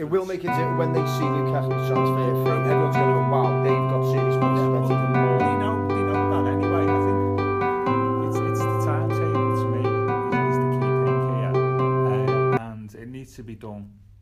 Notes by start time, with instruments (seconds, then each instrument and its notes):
0.47 bass clarinet C3, harp B3
0.96 harp G4
1.22 harp C4
1.71 harp G4
1.96 harp C4
2.46 harp G4
2.70 harp B3
2.95 harp B3
3.44 harp G4
3.68 harp C4
4.17 harp G4
4.41 harp C4
4.90 harp G4
5.14 harp B3
5.40 bass clarinet G2, harp B3
5.89 harp G4
6.14 harp B3
6.63 harp G4
6.87 harp B3
7.38 harp G4
7.61 harp B3
7.86 bass clarinet A2, harp C4
8.35 harp G4
8.60 harp C4
9.10 harp G4
9.34 harp C4
9.84 harp G4
10.08 harp B3
10.32 bass clarinet C3, harp B3
10.81 harp G4
11.07 harp C4
11.54 harp G4
11.79 harp C4
12.27 harp G4
12.52 harp B3